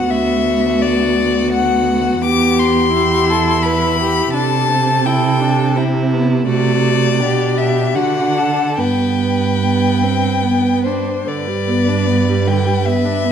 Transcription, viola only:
Already playing: B3
2.23 B3
2.94 E4
4.34 D4
4.69 C4
5.06 E4
5.40 D4
5.76 C4
6.12 B3
6.47 A3
7.20 D4
7.95 D4
8.77 B3
9.61 B3
10.03 C4
10.43 B3
10.86 D4
11.27 D3
11.48 G3
11.67 B3
11.88 D4
12.07 B3
12.28 G3
12.47 D3
12.66 G3
12.86 B3
13.04 D4
13.25 B3

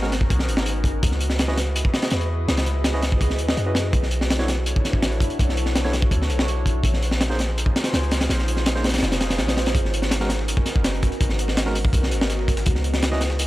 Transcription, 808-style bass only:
Already playing: G#1
0.30 B1
0.48 G#1
1.03 C#2
2.12 E2
2.48 C#2
3.39 D#2
3.57 F#2
3.93 B1
4.93 A1
5.39 B1
6.11 D2
6.30 B1
6.84 A#1
7.93 C#2
8.30 A#1
9.02 F1
9.39 A#1
9.75 G#1
10.76 F#1
11.21 G#1
11.93 B1
12.12 G#1
12.67 C#2

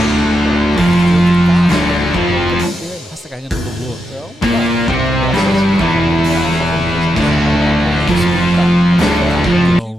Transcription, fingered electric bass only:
Already playing: D1
0.78 F1
1.69 D1
2.15 F1
4.42 A#1
4.88 C2
5.35 G1
5.79 E1
7.16 D1
8.07 F1
8.98 D1
9.45 F1

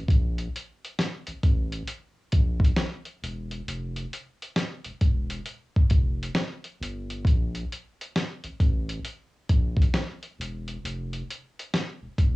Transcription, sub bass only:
0.09 A#1
1.27 A1
1.43 A1
2.33 A#1
3.23 E1
3.67 F1
4.85 E1
5.01 E1
5.91 F1
6.80 G1
7.25 A#1
8.43 A1
8.60 A1
9.50 A#1
10.39 E1
10.84 F1
12.02 E1
12.18 E1

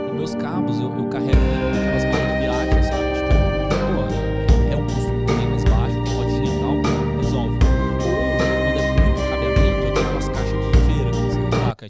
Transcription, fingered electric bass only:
1.33 C2
1.93 C2
3.31 G1
4.09 G#1
4.48 A#1
5.07 A#1
6.45 D2
7.22 A#1
7.61 C2
8.19 C2
9.56 G1
10.34 G#1
10.73 A#1
11.32 A#1

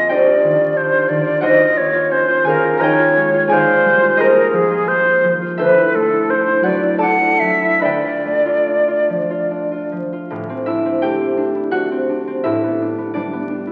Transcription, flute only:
Already playing: D#5
0.11 D5
0.77 C5
1.09 D5
1.44 D#5
1.78 C#5
2.12 C5
2.48 A#4
2.81 C#5
3.52 C5
4.21 A#4
4.56 G#4
4.88 C5
5.59 B4
5.95 A4
6.30 C5
6.64 D5
7.01 F#5
7.40 E5
7.82 D5

